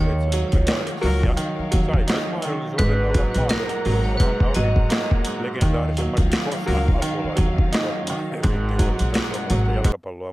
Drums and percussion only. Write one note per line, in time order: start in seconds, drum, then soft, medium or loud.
0.32 closed hi-hat medium
0.52 kick medium
0.52 closed hi-hat medium
0.67 snare loud
0.67 closed hi-hat medium
0.87 closed hi-hat medium
1.03 open hi-hat medium
1.23 kick medium
1.37 closed hi-hat loud
1.72 kick medium
1.72 closed hi-hat medium
1.94 kick loud
2.08 snare loud
2.08 closed hi-hat loud
2.42 closed hi-hat medium
2.79 kick loud
2.79 closed hi-hat medium
3.14 kick loud
3.14 closed hi-hat medium
3.34 closed hi-hat medium
3.49 snare loud
3.49 closed hi-hat medium
3.69 closed hi-hat medium
3.85 open hi-hat medium
4.20 kick medium
4.20 closed hi-hat medium
4.40 kick loud
4.54 closed hi-hat medium
4.76 kick loud
4.90 snare loud
4.90 closed hi-hat loud
5.11 kick medium
5.25 closed hi-hat medium
5.61 kick loud
5.61 closed hi-hat medium
5.97 closed hi-hat medium
6.17 kick loud
6.17 closed hi-hat medium
6.32 snare loud
6.32 closed hi-hat medium
6.52 closed hi-hat medium
6.68 open hi-hat medium
6.88 kick medium
7.02 closed hi-hat medium
7.37 kick medium
7.37 closed hi-hat medium
7.58 kick medium
7.73 snare loud
7.73 closed hi-hat loud
8.07 closed hi-hat medium
8.43 kick loud
8.43 closed hi-hat medium
8.79 kick loud
8.79 closed hi-hat medium
8.99 closed hi-hat medium
9.14 snare loud
9.14 closed hi-hat medium
9.34 closed hi-hat medium
9.50 closed hi-hat medium
9.84 kick medium
9.84 closed hi-hat loud